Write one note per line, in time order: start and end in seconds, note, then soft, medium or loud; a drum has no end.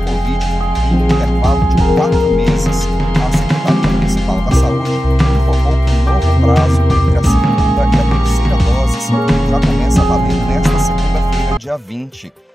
0.00 0.73 F1 medium
0.00 0.88 F3 medium
0.00 4.47 G#3 medium
0.00 0.90 C4 medium
0.00 0.60 G#4 medium
0.00 0.92 G#4 medium
0.00 4.47 F5 medium
0.00 0.91 G5 medium
0.00 1.76 G5 medium
0.00 7.20 C6 medium
0.07 open hi-hat medium
0.25 closed hi-hat soft
0.41 open hi-hat medium
0.60 1.11 G#4 medium
0.75 1.76 A#1 medium
0.75 open hi-hat medium
0.91 1.73 F3 medium
0.91 1.74 C4 medium
0.97 1.78 G#4 medium
0.97 1.76 G5 medium
1.09 1.45 G#4 medium
1.09 snare loud
1.09 open hi-hat medium
1.28 closed hi-hat soft
1.44 2.65 G#4 medium
1.44 kick loud
1.44 open hi-hat medium
1.62 kick medium
1.75 1.94 F1 medium
1.75 3.61 F3 medium
1.75 3.62 C4 medium
1.75 kick loud
1.75 open hi-hat medium
1.80 3.65 G#4 medium
1.80 2.13 A#4 medium
1.80 3.64 G5 medium
1.97 snare soft
2.12 4.96 A#4 medium
2.12 kick medium
2.12 open hi-hat medium
2.31 3.46 F1 medium
2.46 snare loud
2.46 open hi-hat medium
2.66 3.74 G#4 medium
2.66 snare medium
2.81 open hi-hat medium
3.00 snare soft
3.15 snare loud
3.15 open hi-hat medium
3.33 snare loud
3.33 open hi-hat medium
3.49 snare loud
3.49 open hi-hat medium
3.63 4.46 F3 medium
3.63 4.47 C4 medium
3.63 open hi-hat medium
3.68 4.51 G4 medium
3.68 4.49 G4 medium
3.68 snare loud
3.72 4.50 G#3 medium
3.83 4.32 F1 medium
3.83 snare loud
3.83 open hi-hat medium
4.02 snare medium
4.17 open hi-hat medium
4.36 4.50 F1 medium
4.48 4.67 C2 medium
4.48 6.34 C3 medium
4.48 6.35 C4 medium
4.48 kick loud
4.48 open hi-hat medium
4.52 6.37 E4 medium
4.52 5.20 G4 medium
4.52 9.93 A#4 medium
4.52 7.22 E5 medium
4.52 7.22 G5 medium
4.56 6.38 A#4 loud
4.85 open hi-hat medium
5.04 6.19 C2 loud
5.19 6.07 G4 medium
5.19 snare loud
5.19 open hi-hat medium
5.53 open hi-hat medium
5.71 closed hi-hat soft
5.87 open hi-hat medium
6.07 6.57 G4 medium
6.22 7.21 E2 medium
6.22 open hi-hat medium
6.36 7.19 C3 medium
6.36 7.20 C4 medium
6.42 7.21 E4 medium
6.42 7.23 A#4 loud
6.56 6.90 G4 medium
6.56 snare loud
6.56 open hi-hat medium
6.74 closed hi-hat soft
6.90 7.32 G4 medium
6.90 kick medium
6.90 open hi-hat medium
7.08 kick medium
7.20 7.40 A#1 medium
7.20 9.06 A#2 medium
7.20 9.08 A#3 medium
7.20 9.94 C#6 medium
7.20 kick loud
7.20 open hi-hat medium
7.24 9.09 C#4 medium
7.24 7.60 G#4 medium
7.24 9.94 F5 medium
7.24 9.94 A#5 medium
7.29 9.11 G#3 medium
7.44 snare soft
7.58 8.17 G#4 medium
7.58 kick medium
7.58 open hi-hat medium
7.77 8.92 A#1 medium
7.92 snare loud
7.92 open hi-hat medium
8.11 10.04 G4 medium
8.11 snare medium
8.26 open hi-hat medium
8.45 snare soft
8.60 kick loud
8.60 open hi-hat medium
8.94 open hi-hat medium
9.09 9.91 A#2 medium
9.09 9.93 A#3 medium
9.13 11.57 C#4 medium
9.13 9.94 C#4 medium
9.18 9.96 G#4 loud
9.28 9.83 F1 medium
9.28 snare loud
9.28 open hi-hat medium
9.62 snare loud
9.62 open hi-hat medium
9.81 9.95 A#1 loud
9.93 10.13 F1 medium
9.93 11.57 F3 medium
9.93 11.57 G#3 medium
9.93 11.57 C4 medium
9.93 11.57 F5 medium
9.93 11.57 G5 medium
9.93 11.57 C6 medium
9.93 kick loud
9.93 open hi-hat medium
9.93 impact medium
9.98 10.65 G#4 loud
9.98 11.57 G5 medium
10.02 11.57 G#4 medium
10.30 open hi-hat medium
10.49 11.57 F1 medium
10.64 11.51 G#4 medium
10.64 snare loud
10.64 open hi-hat medium
10.98 open hi-hat medium
11.16 closed hi-hat soft
11.32 open hi-hat medium
11.51 11.57 G#4 medium